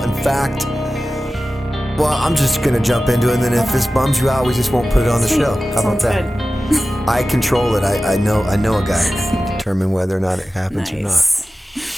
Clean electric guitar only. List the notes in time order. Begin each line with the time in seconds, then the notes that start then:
Already playing: C2 G3 D#4
0.17 A#3
0.57 D#4
0.95 A#3
1.34 C2
1.73 G3
2.12 D#4
2.50 A#3
2.89 D#4
3.29 A#3
3.67 G#2
4.06 C4
4.45 G#4
4.84 D#4
5.23 G#4
5.61 D#4
6.01 G#2
6.40 C4
6.77 G#4
7.17 D#4
7.55 G#4
7.95 D#4
8.34 F2
8.72 G#3
9.12 F4
9.50 C4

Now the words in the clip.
In fact, well, I'm just gonna jump into it, and then if this bums you out, we just won't put it on the Sweet. show. How Sounds about that? good. I control it. I, I know I know a guy. I can determine whether or not it happens or not.